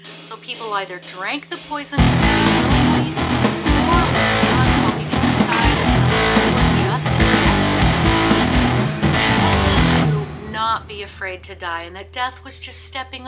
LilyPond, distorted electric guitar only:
\new Staff \with { instrumentName = "Distorted electric guitar" } { \clef bass \time 4/4 \key e \minor \tempo 4 = 123 r1 | <e, b,>16 <e, b,>16 <a, e a>8. <e, b,>16 <e, b,>16 <e, b,>16 r8 <e, b,>16 <e, b,>16 r8 <g, d>16 <e, b,>16 | <e, b,>16 <e, b,>16 <a, e a>8. <e, b,>16 <e, b,>16 <e, b,>16 r8 <e, b,>16 <e, b,>16 r8 <g, d>16 <e, b,>16 | <e, b,>16 <e, b,>16 <a, e a>8. <e, b,>16 <e, b,>16 <e, b,>16 r8 <e, b,>16 <a, e a>8 <g, d g>8. |
<e, b,>16 <e, b,>16 <a, e a>8. <e, b,>16 <e, b,>16 <e, b,>16 r8 <e, b,>16 <a, e a>8 <g, d g>8. | <e, b, e>8 r2. r8 | }